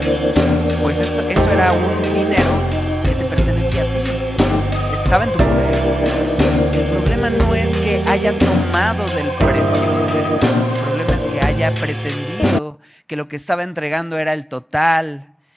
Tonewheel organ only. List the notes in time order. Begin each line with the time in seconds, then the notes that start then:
Already playing: E3 A#3 C4 D4
1.35 G3 A3 D#4 G4
1.72 C5
2.06 G4
2.40 G4
2.72 D#4
3.07 C4
4.72 D#5
5.09 C5
5.39 E3 A#3 D4 A#4
5.73 G4
6.04 D#4
6.39 C4
6.73 E3 A#3 D4
7.08 G3 A#3
9.08 C5
9.37 D3 E3 A#3 D5
9.42 D#5
9.71 D5 D#5
10.41 C5
11.08 E3 A#3 D4
12.40 D#4
12.44 E4